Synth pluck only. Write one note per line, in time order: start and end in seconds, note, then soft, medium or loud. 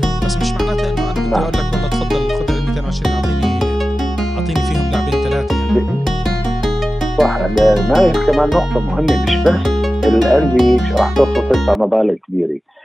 0.03 0.97 D#3 loud
0.22 1.16 F#3 medium
0.41 1.15 A#3 medium
0.59 0.96 D#4 medium
0.78 1.73 D#5 loud
0.97 1.91 D#4 medium
1.16 1.90 A#3 medium
1.35 1.71 F#3 medium
1.54 2.48 D#3 medium
1.73 2.67 F#3 medium
1.92 2.66 A#3 medium
2.10 2.47 D#4 medium
2.29 3.05 D#5 loud
2.48 3.05 D#4 medium
2.67 3.05 A#3 medium
2.86 3.05 F#3 medium
3.05 3.99 C#3 loud
3.24 4.18 F3 medium
3.42 4.17 G#3 medium
3.61 3.98 C#4 medium
3.80 4.75 C#5 loud
3.99 4.93 C#4 medium
4.18 4.92 G#3 medium
4.37 4.73 F3 medium
4.56 5.50 C#3 medium
4.74 5.69 F3 medium
4.93 5.68 G#3 medium
5.12 5.49 C#4 medium
5.31 6.07 C#5 loud
5.50 6.07 C#4 medium
5.69 6.07 G#3 medium
5.88 6.07 F3 medium
6.07 7.01 D#3 medium
6.25 7.20 F#3 medium
6.44 7.19 A#3 medium
6.63 7.00 D#4 medium
6.82 7.76 D#5 loud
7.01 7.95 D#4 medium
7.20 7.94 A#3 medium
7.39 7.75 F#3 medium
7.57 8.52 D#3 medium
7.76 8.71 F#3 medium
7.95 8.70 A#3 medium
8.14 8.51 D#4 medium
8.33 9.08 D#5 loud
8.52 9.08 D#4 medium
8.71 9.08 A#3 medium
8.89 9.08 F#3 medium
9.08 10.03 C#3 medium
9.27 10.22 F3 medium
9.46 10.20 G#3 loud
9.65 10.01 C#4 medium
9.84 10.78 C#5 loud
10.03 10.97 C#4 medium
10.21 10.96 G#3 medium
10.40 10.77 F3 medium
10.59 11.54 C#3 loud
10.78 11.73 F3 medium
10.97 11.71 G#3 medium
11.16 11.53 C#4 medium
11.35 11.75 C#5 loud
11.54 11.75 C#4 medium